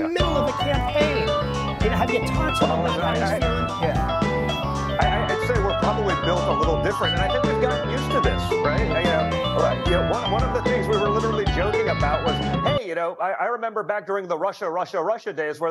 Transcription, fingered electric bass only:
0.20 0.40 D2 medium
0.61 0.81 A1 medium
1.01 1.31 C#2 medium
1.41 1.71 C#2 medium
1.81 2.01 F2 medium
2.21 2.42 C2 medium
2.62 2.92 E2 medium
3.02 3.33 E2 medium
3.42 3.62 E2 medium
3.83 4.03 B1 medium
4.22 4.53 D2 medium
4.63 4.94 C#2 medium
5.02 5.23 D2 medium
5.43 5.63 A1 medium
5.82 6.13 C#2 medium
6.22 6.54 C#2 medium
6.63 6.84 D2 medium
7.03 7.24 A1 medium
7.44 7.75 C#2 medium
7.84 8.15 D2 medium
8.24 8.45 F2 medium
8.64 8.85 C2 medium
9.04 9.35 E2 medium
9.44 9.76 B1 medium
9.85 10.06 E2 loud
10.26 10.47 B1 medium
10.65 10.97 D2 medium
11.05 11.36 D2 medium
11.47 11.67 D2 medium
11.87 12.07 A1 medium
12.27 12.58 C#2 medium
12.67 12.78 A1 medium

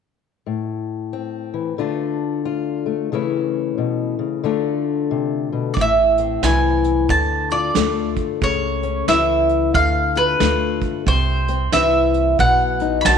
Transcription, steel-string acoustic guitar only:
0.46 1.79 A2 soft
1.13 1.76 C4 soft
1.54 1.76 E3 soft
1.78 3.11 D3 soft
1.78 2.85 A3 soft
1.78 3.09 D4 soft
1.78 2.44 F4 soft
2.45 3.09 F4 soft
2.86 3.13 A3 soft
3.12 3.77 C#3 soft
3.12 4.42 E3 soft
3.12 4.42 A3 soft
3.12 4.42 C#4 soft
3.12 4.45 E4 soft
3.78 4.18 B2 soft
4.19 4.44 C#3 soft
4.44 5.76 D3 medium
4.44 5.74 A3 soft
4.44 5.74 D4 soft
4.44 5.75 F4 soft
5.11 5.52 C3 medium
5.53 5.77 B2 soft
5.78 7.10 A2 medium
6.19 7.07 C4 soft
6.44 7.07 E3 soft
6.44 7.10 E4 soft
7.10 8.42 D3 medium
7.52 7.76 F4 soft
7.76 10.39 A3 medium
7.76 8.39 F4 medium
8.42 9.08 C#3 medium
8.83 9.72 C#4 soft
9.08 9.71 E3 soft
9.08 9.74 E4 medium
9.75 11.07 D3 medium
10.16 10.39 F4 medium
10.40 11.03 A3 medium
10.40 11.04 F4 medium
11.06 11.73 C3 medium
11.49 12.37 C4 medium
11.73 12.36 E3 medium
11.73 12.40 E4 medium
12.39 13.06 B2 medium
12.81 13.18 D#4 soft
13.06 13.18 D#3 medium
13.06 13.18 F#4 medium

